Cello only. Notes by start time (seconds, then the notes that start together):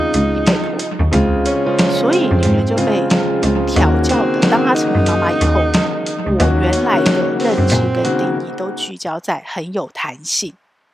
0.14 C#2
0.99 D#2
1.13 C#2
2.31 F2
2.45 G#2
3.44 C#2
3.77 D#2
4.95 F#2
5.41 D#2
6.26 C#2
6.40 D#2
7.58 F#2
7.72 A#2